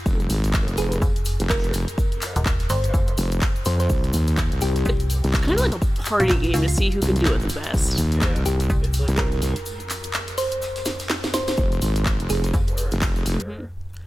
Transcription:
0.06 wobble bass F1, kick, tambourine, cabasa
0.20 closed hi-hat, cabasa
0.29 wobble bass G#1, open hi-hat, tambourine, cabasa
0.44 snare, closed hi-hat, cabasa
0.53 kick, snare, clap, tambourine, cabasa
0.68 wobble bass F1, closed hi-hat, cabasa
0.77 wobble bass F1, synth pluck G#4, open hi-hat, tambourine, cabasa
0.92 snare, closed hi-hat, cabasa
1.02 fm bass F1, kick, tambourine, cabasa
1.16 closed hi-hat, cabasa
1.25 open hi-hat, tambourine, cabasa
1.40 wobble bass F1, snare, closed hi-hat, cabasa
1.50 synth pluck A#4, kick, snare, clap, tambourine, cabasa
1.64 snare, closed hi-hat, cabasa
1.73 wobble bass F1, open hi-hat, tambourine, cabasa
1.87 snare, closed hi-hat, cabasa
1.98 kick, tambourine, cabasa
2.12 closed hi-hat, cabasa
2.21 clap, open hi-hat, tambourine, cabasa
2.36 fm bass D#1, closed hi-hat, cabasa
2.45 fm bass D#1, kick, snare, clap, tambourine, cabasa
2.60 snare, closed hi-hat, cabasa
2.69 fm bass G1, synth pluck C5, snare, open hi-hat, cabasa
2.84 closed hi-hat, cabasa
2.94 fm bass F1, kick, tambourine, cabasa
3.07 closed hi-hat, cabasa
3.17 wobble bass F1, open hi-hat, tambourine, cabasa
3.32 closed hi-hat, cabasa
3.41 kick, snare, clap, open hi-hat, tambourine, cabasa
3.56 closed hi-hat, cabasa
3.65 wobble bass F2, synth pluck C5, open hi-hat, tambourine, cabasa
3.80 synth pluck C5, snare, closed hi-hat, cabasa
3.89 wobble bass C2, kick, tambourine, cabasa
4.04 closed hi-hat, cabasa
4.13 wobble bass D#2, open hi-hat, tambourine, cabasa
4.27 snare, closed hi-hat, cabasa
4.37 kick, snare, clap, tambourine, cabasa
4.52 wobble bass C2, closed hi-hat, cabasa
4.61 wobble bass C2, synth pluck G4, open hi-hat, tambourine, cabasa
4.76 snare, closed hi-hat, cabasa
4.85 fm bass C2, kick, tambourine, cabasa
5.00 closed hi-hat, cabasa
5.10 open hi-hat, tambourine, cabasa
5.24 wobble bass C2, snare, closed hi-hat, cabasa
5.34 kick, snare, clap, tambourine, cabasa
5.48 snare, closed hi-hat, cabasa
5.58 wobble bass C2, open hi-hat, tambourine, cabasa
5.72 snare, closed hi-hat, cabasa
5.82 kick, tambourine, cabasa
5.96 closed hi-hat, cabasa
6.05 clap, open hi-hat, tambourine, cabasa
6.20 fm bass A#1, synth pluck F4, closed hi-hat, cabasa
6.29 fm bass A#1, kick, snare, clap, tambourine, cabasa
6.43 snare, closed hi-hat, cabasa
6.53 fm bass C#2, synth pluck F4, snare, open hi-hat, cabasa
6.68 synth pluck F4, closed hi-hat, cabasa
6.77 kick, tambourine, cabasa
6.91 closed hi-hat, cabasa
7.02 wobble bass C2, open hi-hat, tambourine, cabasa
7.16 closed hi-hat, cabasa
7.25 kick, snare, clap, open hi-hat, tambourine, cabasa
7.40 closed hi-hat, cabasa
7.49 open hi-hat, tambourine, cabasa
7.64 snare, closed hi-hat, cabasa
7.74 wobble bass C2, kick, tambourine, cabasa
7.87 closed hi-hat, cabasa
7.97 wobble bass D#2, open hi-hat, tambourine, cabasa
8.12 snare, closed hi-hat, cabasa
8.21 kick, snare, clap, tambourine, cabasa
8.36 wobble bass C2, closed hi-hat, cabasa
8.45 wobble bass C2, synth pluck G4, open hi-hat, tambourine, cabasa
8.59 snare, closed hi-hat, cabasa
8.70 fm bass C2, kick, tambourine, cabasa
8.84 closed hi-hat, cabasa
8.93 open hi-hat, tambourine, cabasa
9.08 wobble bass C2, snare, closed hi-hat, cabasa
9.17 synth pluck A#4, kick, snare, clap, tambourine, cabasa
9.32 snare, closed hi-hat, cabasa
9.42 wobble bass C2, open hi-hat, tambourine, cabasa
9.56 snare, closed hi-hat, cabasa
9.66 tambourine, cabasa
9.80 closed hi-hat, cabasa
9.90 clap, open hi-hat, tambourine, cabasa
10.03 closed hi-hat, cabasa
10.14 snare, clap, tambourine, cabasa
10.28 snare, closed hi-hat, cabasa
10.38 synth pluck C5, snare, open hi-hat, cabasa
10.51 closed hi-hat, cabasa
10.62 snare, tambourine, cabasa
10.76 snare, closed hi-hat, tambourine, cabasa
10.85 snare, open hi-hat, tambourine, cabasa
10.99 snare, closed hi-hat, tambourine, cabasa
11.09 snare, clap, open hi-hat, tambourine, cabasa
11.23 snare, closed hi-hat, tambourine, cabasa
11.33 synth pluck C5, snare, open hi-hat, tambourine, cabasa
11.48 synth pluck C5, snare, closed hi-hat, tambourine, cabasa
11.57 wobble bass F1, kick, tambourine, cabasa
11.72 closed hi-hat, cabasa
11.82 wobble bass G#1, open hi-hat, tambourine, cabasa
11.96 snare, closed hi-hat, cabasa
12.06 kick, snare, clap, tambourine, cabasa
12.20 wobble bass F1, closed hi-hat, cabasa
12.29 wobble bass F1, synth pluck G#4, open hi-hat, tambourine, cabasa
12.44 snare, closed hi-hat, cabasa
12.53 fm bass F1, kick, tambourine, cabasa
12.67 closed hi-hat, cabasa
12.77 open hi-hat, tambourine, cabasa
12.91 wobble bass F1, snare, closed hi-hat, cabasa
13.02 kick, snare, clap, tambourine, cabasa
13.15 snare, closed hi-hat, cabasa
13.26 wobble bass F1, open hi-hat, tambourine, cabasa

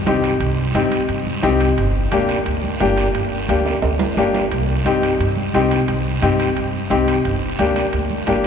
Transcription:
0.06 upright bass C2, upright piano C4 D#4 G4, high conga, high timbale, low timbale, short guiro
0.24 high timbale, short guiro
0.40 upright bass C2, high timbale, long guiro
0.75 upright bass G2, upright piano C4 D#4 G4, high conga, high timbale, short guiro
0.92 high timbale, short guiro
1.09 upright bass G2, high timbale, long guiro
1.26 high conga
1.43 upright bass C2, upright piano C4 D#4 G4, high conga, high timbale, low timbale, short guiro
1.60 high timbale, short guiro
1.78 upright bass G1, high timbale, long guiro
2.12 upright bass D2, upright piano A#3 D4 G4, high conga, high timbale, short guiro
2.29 high timbale, short guiro
2.46 upright bass D2, high timbale, long guiro
2.64 high conga
2.80 upright bass G1, upright piano A#3 D4 G4, high conga, high timbale, low timbale, short guiro
2.97 high timbale, short guiro
3.15 upright bass G1, high timbale, long guiro
3.49 upright bass D2, upright piano A#3 D4 G4, high conga, high timbale, short guiro
3.66 high timbale, short guiro
3.82 upright bass D2, high timbale, long guiro
3.99 high conga, low timbale
4.17 upright bass G1, upright piano A#3 D4 G4, high conga, short guiro
4.34 low timbale, short guiro
4.51 upright bass C2, high timbale, long guiro
4.85 upright bass G2, upright piano C4 D#4 G4, high conga, high timbale, short guiro
5.03 high timbale, short guiro
5.20 upright bass G2, high timbale, long guiro
5.37 high conga
5.54 upright bass C2, upright piano C4 D#4 G4, high conga, high timbale, low timbale, short guiro
5.71 high timbale, short guiro
5.88 upright bass C2, high timbale, long guiro
6.22 upright bass G2, upright piano C4 D#4 G4, high conga, high timbale, short guiro
6.40 high timbale, short guiro
6.57 upright bass G2, high timbale, long guiro
6.90 upright bass C2, upright piano C4 D#4 G4, high conga, high timbale, short guiro
7.08 high timbale, short guiro
7.25 upright bass G1, high timbale, long guiro
7.59 upright bass D2, upright piano A#3 D4 G4, high conga, high timbale, short guiro
7.76 high timbale, short guiro
7.93 upright bass D2, high timbale, long guiro
8.10 high conga
8.27 upright bass G1, upright piano A#3 D4 G4, high conga, high timbale, low timbale, short guiro

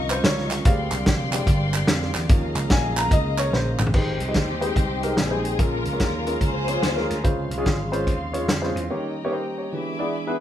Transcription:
Already playing: slap bass C2, tonewheel organ D#3 G3 C#4 F4 A#4, upright piano F3 A#3 D#4 D#5, string section D#5 F5 A#5 C#6
0.10 upright piano C5, clap, closed hi-hat
0.24 slap bass C#2, upright piano C#5, snare, closed hi-hat
0.38 snare
0.50 snare, clap, closed hi-hat
0.65 slap bass D2, tonewheel organ D3 G#3 C4 G4, upright piano G3 G#3 C4 D4 F5, string section D5 F5 G5 C6, kick, closed hi-hat
0.91 slap bass C2, clap, closed hi-hat
1.06 slap bass F1, kick, snare, closed hi-hat
1.32 upright piano G3 G#3 C4 D4, clap, closed hi-hat
1.47 slap bass G1, kick, closed hi-hat
1.74 clap, closed hi-hat
1.87 slap bass F2, snare, closed hi-hat
2.02 snare
2.15 slap bass E2, snare, clap, closed hi-hat
2.29 slap bass D#2, tonewheel organ D#3 A#3 C#4 G#4, upright piano F3 G#3 C#4, string section D#5 A#5, kick, closed hi-hat
2.55 slap bass C#2, clap, closed hi-hat
2.70 slap bass A#1, upright piano G#5, kick, snare, closed hi-hat
2.97 upright piano A#5, clap, closed hi-hat
3.11 slap bass C#2, upright piano D#5, kick, closed hi-hat
3.38 upright piano C#5, clap, closed hi-hat
3.53 slap bass A#1, upright piano C5, snare
3.79 slap bass A1, clap, mid tom
3.87 floor tom
3.94 slap bass G#1, upright piano G#2 G#3 D#4 G4 C5, tonewheel organ D#3 G#3 C4 C5 G5, string section C4 D#4 G4 D#5 G5 C6, kick, crash
4.20 slap bass C2, closed hi-hat
4.28 upright piano G#3 D#4 G4 D#5
4.34 slap bass D#2, kick, snare, closed hi-hat
4.61 upright piano G#3 D#4 G4 C5, closed hi-hat
4.76 slap bass C2, kick, closed hi-hat
5.03 upright piano G#3 D#4 G4 A#4, closed hi-hat
5.17 slap bass A#1, string section C4 D#4 G#4, snare, closed hi-hat
5.31 upright piano G#3 D#4 G4 C5
5.45 closed hi-hat
5.58 slap bass A#1, upright piano A#2 G#3 C#4 F4 A#4, tonewheel organ F3 A#3 C#4 G#4, string section C#4 F4 A#4 F5 A#5, kick, closed hi-hat
5.85 slap bass C#2, closed hi-hat
5.93 upright piano G#3 C#4 F4 A#4
6.00 slap bass D#2, string section C#4 F4 A#4, kick, snare, closed hi-hat
6.26 upright piano G#3 C#4 F4 A#4, closed hi-hat
6.41 slap bass C#2, string section F4 G#4 C5, kick, closed hi-hat
6.68 upright piano G#3 C#4 F4 C#5, closed hi-hat
6.83 slap bass D#2, snare, closed hi-hat
6.96 upright piano G#3 C#4 F4 A#4, snare
7.10 slap bass D2, snare, closed hi-hat
7.23 slap bass C#2, upright piano C#3 G#3 C#4 F4 C5, tonewheel organ G#3 C4 C#4, string section F5 C6, kick, closed hi-hat
7.50 slap bass C2, closed hi-hat
7.58 upright piano G#3 C#4 F4 G#4
7.66 slap bass G#1, kick, snare, closed hi-hat
7.92 upright piano G#3 C#4 F4 C5, closed hi-hat
8.07 slap bass D#2, kick, closed hi-hat
8.33 upright piano G#3 C#4 F4 C#5, closed hi-hat
8.48 slap bass F2, snare, closed hi-hat
8.61 upright piano G#3 C#4 F4 C5, snare
8.76 slap bass E2, closed hi-hat
8.90 tonewheel organ D#3 G3 A#3 G4, upright piano D#3 A#3 D#4 G4 C#5, string section D#5 G5 A#5
9.25 upright piano A#3 D#4 G4 C#5
9.32 upright piano G4 C5
9.58 upright piano G4 C#5
9.72 upright piano E3, tonewheel organ E3 G#3 B3 D4 G#4, string section E5 G#5 B5 D6
9.99 upright piano B3 E4 G#4 D5
10.27 upright piano B3 E4 G#4 B4

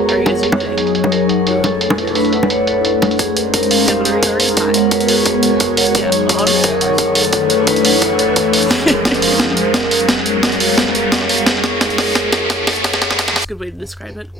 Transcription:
Already playing: analog synth pad G#3 B3 F#4 C#5 A#5, vibraphone G#4 B4 F#5
0.09 vibraphone A#4, closed hi-hat
0.26 vibraphone F#5, closed hi-hat, high bongo
0.43 analog synth pad F#3 D#4 G#4, vibraphone C#5, closed hi-hat
0.52 high bongo
0.60 vibraphone G#4, closed hi-hat
0.78 vibraphone G#4, closed hi-hat
0.87 closed hi-hat
0.95 closed hi-hat
1.04 high bongo
1.12 vibraphone A#4, closed hi-hat
1.29 vibraphone F#5, closed hi-hat
1.47 vibraphone C#5, closed hi-hat
1.64 analog synth pad A3 D4 E4 B4, vibraphone A4, closed hi-hat, high bongo
1.81 vibraphone A4, closed hi-hat
1.90 high bongo
1.98 closed hi-hat
2.07 closed hi-hat
2.15 vibraphone B4, closed hi-hat
2.25 closed hi-hat
2.33 vibraphone F#5, closed hi-hat
2.43 high bongo
2.50 vibraphone C#5, closed hi-hat
2.67 vibraphone A4, closed hi-hat
2.85 vibraphone A4, closed hi-hat
3.02 closed hi-hat, high bongo
3.11 closed hi-hat
3.19 analog synth pad G#3 C#4 D#4 A#4 C5, vibraphone G#4, kick, closed hi-hat, riser
3.37 closed hi-hat
3.53 vibraphone A#4, kick, closed hi-hat
3.63 closed hi-hat
3.71 vibraphone F5, open hi-hat
3.88 vibraphone C5, kick, closed hi-hat
4.05 vibraphone G#4, closed hi-hat
4.22 vibraphone G#4, kick, closed hi-hat
4.40 open hi-hat
4.49 closed hi-hat
4.57 analog synth pad G#3 B3 F#4 C#5, vibraphone A#4, kick, closed hi-hat
4.74 vibraphone F#5, closed hi-hat
4.91 vibraphone B4, kick, closed hi-hat
5.00 closed hi-hat
5.08 vibraphone G#4, open hi-hat
5.26 vibraphone G#4, kick, closed hi-hat
5.43 closed hi-hat
5.60 vibraphone A#4, kick, closed hi-hat
5.77 vibraphone F#5, open hi-hat
5.87 closed hi-hat
5.95 analog synth pad F#3 D#4 G#4, vibraphone C#5, kick, closed hi-hat
6.12 vibraphone G#4, closed hi-hat
6.29 kick, closed hi-hat
6.39 closed hi-hat
6.47 open hi-hat
6.64 vibraphone A#4, kick, closed hi-hat
6.81 vibraphone F#5, closed hi-hat
6.98 vibraphone C#5, kick, closed hi-hat
7.15 analog synth pad A3 D4 E4 B4 C#5, vibraphone A4, open hi-hat
7.25 closed hi-hat
7.33 vibraphone A4, kick, closed hi-hat
7.50 closed hi-hat
7.67 vibraphone B4, kick, closed hi-hat
7.76 closed hi-hat
7.85 vibraphone F#5, open hi-hat
8.02 vibraphone C#5, kick, closed hi-hat
8.19 vibraphone A4, closed hi-hat
8.36 kick, closed hi-hat
8.53 open hi-hat
8.63 closed hi-hat
8.71 analog synth pad G#3 C#4 D#4 A#4 C5, vibraphone G#4, kick, snare, closed hi-hat
8.88 vibraphone A#4, closed hi-hat
9.05 kick, snare, closed hi-hat
9.14 closed hi-hat
9.22 vibraphone F5, open hi-hat
9.40 vibraphone G#4, kick, snare, closed hi-hat
9.57 vibraphone A#4, closed hi-hat
9.74 vibraphone A#4, kick, snare, closed hi-hat
9.91 vibraphone F5, open hi-hat
10.00 closed hi-hat
10.09 analog synth pad B3 F#4 C#5, vibraphone G#4, kick, snare, closed hi-hat
10.26 vibraphone A#4, closed hi-hat
10.43 vibraphone A#4, kick, snare, closed hi-hat
10.52 closed hi-hat
10.60 vibraphone F5, open hi-hat
10.78 vibraphone G#4, kick, snare, closed hi-hat
10.95 vibraphone A#4, closed hi-hat
11.12 kick, snare, closed hi-hat
11.29 vibraphone F5, open hi-hat
11.39 closed hi-hat
11.46 analog synth pad F#3 D#4 F4 G#4, vibraphone G#4, kick, snare, closed hi-hat
11.64 vibraphone A#4, snare, closed hi-hat
11.81 vibraphone G#4, kick, snare, closed hi-hat
11.90 closed hi-hat
11.98 vibraphone A#4, snare, open hi-hat
12.15 vibraphone G#4, kick, snare, closed hi-hat
12.32 vibraphone A#4, snare, closed hi-hat
12.50 vibraphone G#4, kick, snare, closed hi-hat
12.67 analog synth pad A3 D4 E4 B4, vibraphone A4, snare, open hi-hat
12.76 closed hi-hat
12.84 vibraphone G#4, kick, snare, closed hi-hat
12.93 snare
13.02 vibraphone G#4, snare, closed hi-hat
13.11 snare, closed hi-hat
13.19 vibraphone G#4, kick, snare, closed hi-hat
13.28 snare, closed hi-hat
13.36 vibraphone G#4, snare, open hi-hat

